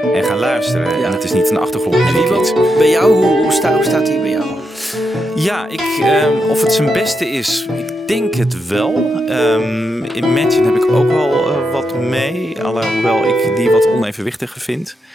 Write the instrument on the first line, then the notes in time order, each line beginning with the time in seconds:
steel-string acoustic guitar
Already playing: D#4 D5
0.03 B3 A4
0.23 B4
0.43 D#4 D5
0.66 B2
0.86 B4
1.07 D#4
1.30 B3 A4
1.73 A4
1.92 B2 F#4 B4
2.14 F#4 B4
2.35 A3 F#4 B4
2.56 F#3 F#4 A4
2.76 F#4 A4
3.01 D#4 F#4 A4
3.22 F#2 D#4 G4
3.43 D#4 G4
3.63 A3 D#4 G4
3.85 F#3 D#4
4.49 E2
4.93 A3
5.14 E3 C#5
5.78 E2 E4
6.01 G4
6.20 A3 A4
6.42 E3 A3
6.66 E5
6.85 C#4 E5
7.06 E2
7.48 E4
7.69 E3 D5
8.12 G#4
8.33 B2
8.74 D#4
8.96 B3 D#5
9.38 A4
9.59 E2 D5
10.02 E4
10.22 E3 E4
10.44 F#4
10.66 E4
10.88 B2 B4
11.10 E5
11.31 E4 B4
11.53 F#2
11.94 G#2
12.16 A2 C#5
12.57 A3
12.81 E3 E4
13.04 G4
13.24 B4
13.44 E3
13.66 A4
13.87 A3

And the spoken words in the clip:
en gaan luisteren. Ja. En het is niet een En achtergrondmuziek wie iets. bij jou, hoe, hoe, sta, hoe staat hij bij jou? Ja, ik, ehm, of het zijn beste is, ik denk het wel. Ehm Imagine heb ik ook wel eh, wat mee. Alhoewel ik die wat onevenwichtiger vind.